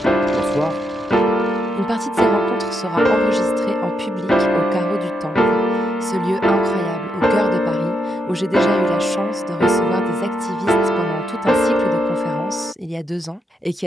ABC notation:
X:1
M:4/4
L:1/8
Q:"Swing 16ths" 1/4=113
K:Dm
V:1 name="Grand piano"
[G,DEFc]4 [G,B,FA]4 | [G,EFA]3 [B,DABc]4- [B,DABc] | [G,DEFc]4 [G,B,FA]4 | [G,EFA]3 [B,DAc]4- [B,DAc] |
[G,DEFc]4 [G,B,FA]4 | [G,EFA]3 [B,DAc]4- [B,DAc] |]